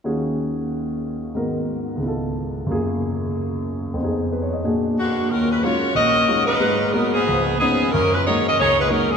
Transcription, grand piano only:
X:1
M:4/4
L:1/8
Q:"Swing" 1/4=183
K:Ebm
V:1 name="Grand piano"
[E,,E,DFGA]8 | [A,,E,CGB]4 [D,,D,C=EF=A]4 | [G,,D,B,FA]8 | [F,,F,CEA]4 [B,,B,=DGA]4 |
z8 | z8 | z8 |]
V:2 name="Grand piano"
z8 | z8 | z8 | z2 (3c d e z4 |
E,,2 [G,A,DEF] z B,,,2 [G,A,DEF] z | [A,,A,]2 [A,B,CG] z [D,,F,]2 [F,CDE] z | G,,2 [G,A,B,E] z D,,2 [G,A,B,E] z |]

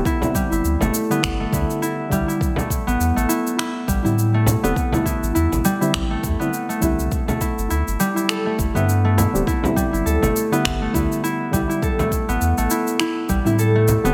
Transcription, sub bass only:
X:1
M:4/4
L:1/16
Q:"Swing 16ths" 1/4=102
K:Am
V:1 name="Sub bass" clef=bass
z3 G,,, D,, G,,, z2 G,,, z D,, z3 C,, z | z3 A,,, E,, A,,, z4 A,,, A,,4 E,,, | z3 A,,, E,, A,,, z2 A,,, z E,, z3 C,, C,, | z3 G,,, D,, G,,, z4 G,,, G,,4 D,,, |
z3 G,,, D,, G,,, z2 G,,, z D,, z3 C,, z | z3 A,,, E,, A,,, z4 A,,, A,,4 E,,, |]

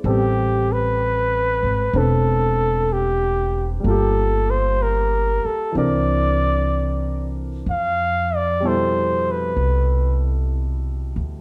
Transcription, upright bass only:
X:1
M:4/4
L:1/8
Q:"Swing" 1/4=63
K:Am
V:1 name="Upright bass" clef=bass
A,,,3 _A,,, E,,,4 | G,,,3 z C,,4 | F,,4 C,,3 D,, |]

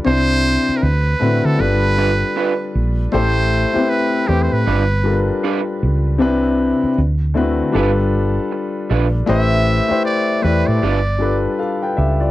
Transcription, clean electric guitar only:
X:1
M:4/4
L:1/8
Q:"Swing 16ths" 1/4=78
K:Gmix
V:1 name="Clean electric guitar"
z4 z [G,DFB] [G,DFB] z | z4 [G,DFB] z [G,DFB] z | z4 [G,DFB] z2 [G,DFB] | z4 [G,DFB] z3 |]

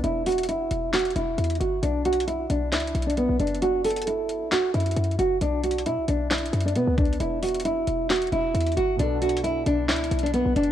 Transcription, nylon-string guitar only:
X:1
M:4/4
L:1/16
Q:1/4=134
K:Bm
V:1 name="Nylon-string guitar"
E2 F2 E4 F2 E4 F2 | D2 F2 E2 D2 E3 D B,2 D2 | F2 A2 E4 F2 E4 F2 | D2 F2 E2 D2 E3 D B,2 D2 |
E2 F2 E4 F2 E4 F2 | D2 F2 E2 D2 E3 D B,2 D2 |]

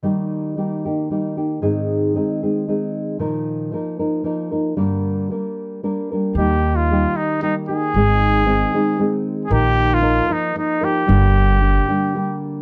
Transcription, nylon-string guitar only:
X:1
M:3/4
L:1/8
Q:1/4=114
K:Eb
V:1 name="Nylon-string guitar"
[E,G,B,EG]2 [G,B,EG] [B,EG] [G,B,EG] [B,EG] | [A,,E,A,CEA]2 [A,CEA] [A,CEA] [A,CEA]2 | [B,,E,F,B,EB]2 [F,B,EB] [F,B,EB] [F,B,EB] [F,B,EB] | [G,,D,G,B,DB]2 [G,B,DB]2 [G,B,DB] [G,B,DB] |
[E,G,B,EG]2 [G,B,EG]2 [G,B,EG] [B,EG] | [A,,E,A,CEA]2 [A,CEA] [A,CEA] [A,CEA]2 | [B,,E,F,B,EB]2 [F,B,EB] [F,B,EB] [F,B,EB] [F,B,EB] | [G,,D,G,B,DG]2 [G,B,DG] [G,B,DG] [G,B,DG]2 |]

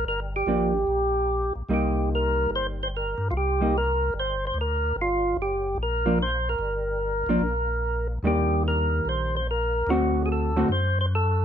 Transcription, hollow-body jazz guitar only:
X:1
M:4/4
L:1/8
Q:"Swing" 1/4=147
K:Gm
V:1 name="Hollow-body jazz guitar"
z2 [F,B,D] z4 z | [G,B,E]4- [G,B,E] z3 | z [G,B,E] z6 | z4 z [F,B,D] z2 |
z3 [F,B,D] z4 | [E,G,B,D]4- [E,G,B,D] z3 | [D,A,C^F]3 [D,A,CF] z4 |]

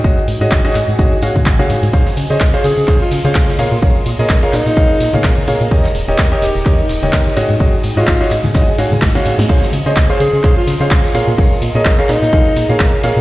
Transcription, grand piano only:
X:1
M:4/4
L:1/16
Q:"Swing 16ths" 1/4=127
K:Db
V:1 name="Grand piano"
[GAde] z2 [GAde]2 [GAde] z2 [GAde] z [GAdf] z2 [GAdf]2 z | [Acdf] z2 [Acde]2 [Acdf] z2 [Acdf] z2 [Acdf]3 [ABdf] z | [ABdf] z2 [ABde]2 [ABdf] z2 [ABdf] z2 [ABdf]3 [ABdf] z | [=GBde] z2 [GBde]2 [GBde] z2 [GBde] z2 [GBde]3 [_GAde] z |
[GAde] z2 [GAde]2 [GAde] z2 [GAde] z [GAdf] z2 [GAdf]2 z | [Acdf] z2 [Acde]2 [Acdf] z2 [Acdf] z2 [Acdf]3 [ABdf] z | [ABdf] z2 [ABde]2 [ABdf] z2 [ABdf] z2 [ABdf]3 [ABdf] z |]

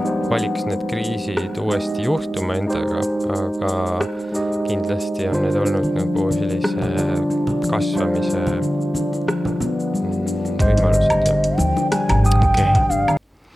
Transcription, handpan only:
X:1
M:4/4
L:1/16
Q:"Swing 16ths" 1/4=91
K:none
V:1 name="Handpan" clef=bass
z16 | z16 | D, z D2 F, D G, z G, z D, z D2 F, D | G, z G, z D, z D2 F, D B, z G, z D z |
G, z D, z D,2 F, D G, z G, z D, z D2 |]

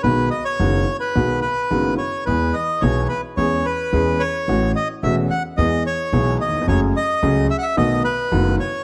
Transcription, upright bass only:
X:1
M:4/4
L:1/8
Q:1/4=109
K:E
V:1 name="Upright bass" clef=bass
B,,, z F,,, z B,,, z F,,, z | E,, z B,,, z E,, z E,, z | A,,, z E,,, z E,, z B,,, z | F,,, z C,, z B,,, z F,,, z |]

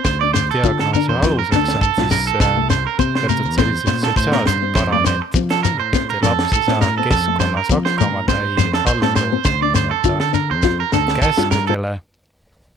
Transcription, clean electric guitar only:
X:1
M:4/4
L:1/16
Q:"Swing 16ths" 1/4=102
K:F
V:1 name="Clean electric guitar"
c d c A2 A B c2 B A2 A2 B A | A2 c B c c B2 c2 c A c B c2 | c d c z2 A B c2 B A2 A2 B A | A2 c B z c B2 c2 c A c A c2 |
c d c A2 A B c2 B A2 A2 B A |]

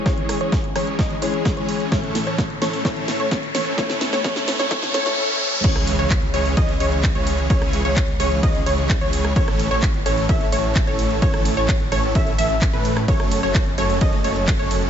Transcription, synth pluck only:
X:1
M:4/4
L:1/16
Q:1/4=129
K:C#m
V:1 name="Synth pluck"
c3 c z2 c2 d z c3 c3 | c3 c z2 c2 c3 c z2 c2 | c3 c c3 c c2 c2 z4 | c3 c z2 c2 d z c3 c3 |
c3 c z2 c2 d z c3 c3 | c3 c z2 c2 e z c3 c3 | c3 c z2 c2 e z e z2 B2 z | c3 c z2 c2 d z c3 c3 |]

